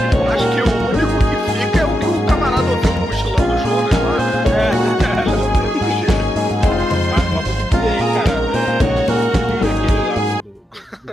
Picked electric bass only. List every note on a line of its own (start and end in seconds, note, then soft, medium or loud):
0.12 0.32 A#1 loud
0.40 0.59 A#2 loud
0.66 0.86 A#2 medium
0.94 1.32 G#1 medium
1.48 1.67 G#2 loud
1.74 1.94 G#1 loud
2.02 2.12 G#2 loud
2.17 2.31 G#2 medium
2.29 2.48 F1 loud
2.56 2.75 F2 medium
2.84 3.03 F2 medium
3.11 3.30 G#1 medium
3.38 3.57 A#1 medium
3.64 3.84 A#2 medium
3.91 4.11 A#1 loud
4.19 4.29 A#2 loud
4.34 4.43 A#2 medium
4.46 4.66 A#1 loud
4.73 4.92 A#2 loud
5.01 5.20 A#2 medium
5.27 5.65 G#1 loud
5.81 6.01 G#2 loud
6.09 6.28 G#1 medium
6.36 6.46 G#2 loud
6.51 6.65 G#2 medium
6.63 6.82 F1 loud
6.91 7.10 F2 loud
7.17 7.36 F2 medium
7.45 7.64 G#1 medium
7.72 7.91 A#1 medium
7.99 8.18 A#2 medium
8.26 8.45 A#1 medium
8.54 8.64 A#2 loud
8.67 8.76 A#2 medium
8.80 8.99 A#1 loud
9.08 9.27 A#2 loud
9.35 9.53 A#2 loud
9.62 10.00 G#1 medium
10.16 10.35 G#2 medium